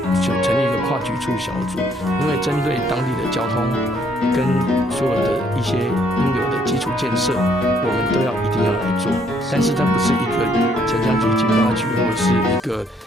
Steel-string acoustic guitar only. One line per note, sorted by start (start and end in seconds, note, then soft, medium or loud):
0.03 0.40 F#2 medium
0.30 0.40 C#4 medium
0.30 0.40 F#4 medium
0.30 0.40 A#4 medium
0.52 0.89 C#3 medium
0.77 0.88 C#4 medium
0.77 0.88 F#4 medium
0.77 0.88 A#4 medium
0.99 1.38 B2 medium
1.26 1.37 D#4 medium
1.26 1.37 F#4 soft
1.26 1.38 B4 medium
1.49 1.87 F#2 soft
1.77 1.87 D#4 medium
1.77 1.87 F#4 medium
1.77 1.87 B4 medium
2.00 2.37 F#2 medium
2.28 2.38 C#4 medium
2.28 2.37 F#4 medium
2.28 2.37 A#4 medium
2.51 2.87 C#3 medium
2.77 2.86 C#4 medium
2.77 2.86 F#4 medium
2.77 2.87 A#4 medium
2.97 3.35 D3 medium
3.24 3.34 D4 medium
3.24 3.34 F#4 medium
3.24 3.34 A4 medium
3.47 3.83 A2 medium
3.73 3.83 D4 medium
3.73 3.83 F#4 medium
3.73 3.83 A4 medium
3.95 4.31 B2 medium
4.21 4.31 B3 medium
4.21 4.31 D#4 medium
4.21 4.31 F#4 medium
4.42 4.79 F#2 medium
4.67 4.78 B3 medium
4.67 4.79 D#4 medium
4.67 4.79 F#4 medium
4.90 5.28 C#3 medium
5.16 5.27 G#3 medium
5.16 5.27 C#4 medium
5.16 5.27 F4 medium
5.40 5.77 G#2 medium
5.66 5.77 G#3 medium
5.66 5.77 C#4 medium
5.66 5.77 F4 medium
5.88 6.26 F#2 medium
6.16 6.26 A#3 medium
6.16 6.27 C#4 medium
6.16 6.27 F#4 medium
6.40 6.76 C#3 medium
6.65 6.75 A#3 medium
6.65 6.75 C#4 medium
6.65 6.75 F#4 medium
6.87 7.24 B2 medium
7.12 7.22 B3 medium
7.12 7.23 D#4 medium
7.12 7.23 F#4 medium
7.35 7.72 F#2 medium
7.61 7.71 B3 medium
7.61 7.72 D#4 medium
7.61 7.71 F#4 medium
7.82 8.19 C#3 medium
8.09 8.19 G#3 medium
8.09 8.19 C#4 medium
8.09 8.20 F4 medium
8.31 8.68 G#2 medium
8.57 8.67 G#3 medium
8.57 8.67 C#4 medium
8.57 8.67 F4 medium
8.79 9.16 F#2 medium
9.06 9.16 A#3 medium
9.06 9.16 C#4 medium
9.06 9.17 F#4 medium
9.28 9.65 C#3 medium
9.55 9.65 A#3 medium
9.55 9.65 C#4 medium
9.55 9.65 F#4 medium
9.78 10.15 F#2 medium
10.04 10.14 A#3 medium
10.04 10.14 C#4 medium
10.04 10.14 F#4 medium
10.28 10.64 C#3 medium
10.54 10.63 A#3 medium
10.54 10.63 C#4 medium
10.54 10.64 F#4 medium
10.76 11.12 D3 medium
11.02 11.11 A3 medium
11.02 11.11 D4 medium
11.02 11.12 F#4 medium
11.23 11.59 A2 medium
11.48 11.58 A3 medium
11.48 11.59 D4 medium
11.48 11.58 F#4 medium
11.71 12.06 B2 medium
11.97 12.06 B3 medium
11.97 12.06 D#4 medium
11.97 12.06 F#4 medium
12.18 12.54 F#2 medium
12.44 12.53 B3 medium
12.44 12.54 D#4 medium
12.44 12.54 F#4 medium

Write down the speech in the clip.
就成立一个跨局处小组，因为针对当地的交通跟所有的一些应有的基础建设，我们都要一定要来做。但是它不是一个城乡局、经发局或者是一个。